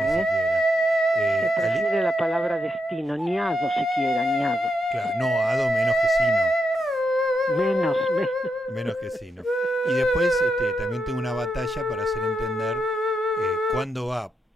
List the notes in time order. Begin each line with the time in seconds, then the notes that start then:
Already playing: E5
3.19 A5
3.27 F5
5.20 E5
6.75 C5
9.44 B4
10.82 B4
10.92 A4